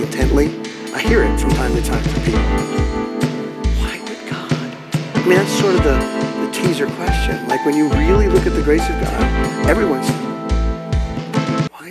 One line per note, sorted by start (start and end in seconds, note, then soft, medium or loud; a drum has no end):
0.00 1.01 A3 medium
0.00 1.02 B3 medium
0.00 1.03 D4 medium
0.00 5.80 E4 medium
0.00 1.03 G4 loud
0.00 snare soft
0.21 0.41 A1 loud
0.21 snare medium
0.21 ride medium
0.46 snare soft
0.65 ride medium
0.87 ride soft
0.87 triangle medium
1.04 2.32 A1 medium
1.04 2.29 A3 medium
1.04 2.30 B3 medium
1.04 2.31 D4 medium
1.04 ride medium
1.09 2.32 A4 medium
1.09 snare soft
1.49 snare loud
1.49 open hi-hat medium
1.49 shaker medium
1.74 snare soft
1.93 snare medium
1.93 ride medium
2.04 snare medium
2.04 ride medium
2.15 snare medium
2.15 ride medium
2.25 snare medium
2.25 ride medium
2.33 2.56 A1 loud
2.33 4.44 A3 medium
2.33 4.45 B3 medium
2.33 4.46 D4 medium
2.33 ride medium
2.39 4.47 G4 loud
2.58 snare soft
2.58 triangle medium
2.78 kick medium
2.78 ride medium
3.21 snare loud
3.21 ride medium
3.21 shaker medium
3.64 3.84 A1 loud
3.64 ride medium
3.88 triangle medium
4.07 ride medium
4.07 reverse cymbal medium
4.31 snare soft
4.50 snare loud
4.50 ride medium
4.92 snare medium
4.92 ride medium
4.92 shaker medium
5.15 5.73 A3 medium
5.15 5.74 B3 medium
5.15 5.74 D4 medium
5.15 5.74 B4 medium
5.15 snare loud
5.15 ride medium
5.35 snare loud
5.35 ride medium
5.58 snare medium
5.58 ride medium
5.76 5.98 A1 loud
5.76 11.68 E3 medium
5.76 7.87 A3 medium
5.76 7.87 C4 medium
5.76 7.88 E4 medium
5.76 8.09 E5 medium
5.76 kick loud
5.76 ride medium
5.82 7.89 G4 loud
6.01 triangle medium
6.21 snare soft
6.21 ride medium
6.64 snare loud
6.64 ride medium
6.64 shaker medium
6.88 snare soft
7.07 7.27 A1 loud
7.07 8.79 G5 medium
7.07 snare medium
7.07 ride medium
7.32 snare medium
7.50 9.44 A5 loud
7.50 ride medium
7.72 ride soft
7.72 triangle medium
7.91 9.17 A1 medium
7.91 9.15 A3 medium
7.91 9.16 C4 medium
7.91 9.17 E4 medium
7.91 kick medium
7.91 ride medium
7.96 9.18 A4 medium
8.15 kick medium
8.35 snare loud
8.35 open hi-hat medium
8.35 shaker medium
8.60 snare soft
8.78 9.22 G5 medium
8.78 ride medium
9.03 snare soft
9.18 9.41 A1 loud
9.18 11.29 A3 medium
9.18 11.30 C4 medium
9.18 11.31 E4 medium
9.18 11.29 G5 medium
9.18 ride medium
9.24 11.32 G4 loud
9.44 snare soft
9.44 triangle medium
9.64 11.68 E5 medium
9.64 kick medium
9.64 ride medium
10.07 snare loud
10.07 ride medium
10.07 shaker medium
10.49 10.70 A1 loud
10.49 ride medium
10.93 kick loud
10.93 ride medium
11.17 snare soft
11.34 11.68 A3 medium
11.34 11.68 C4 medium
11.34 11.68 E4 medium
11.34 snare medium
11.34 ride medium
11.39 11.68 A4 medium
11.47 snare medium
11.47 ride medium
11.58 snare medium
11.58 ride medium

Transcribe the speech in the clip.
intently, I hear it from time to time from people. Why would God? I mean, that's sort of the, the teaser question. Like when you really look at the grace of God, everyone says, Why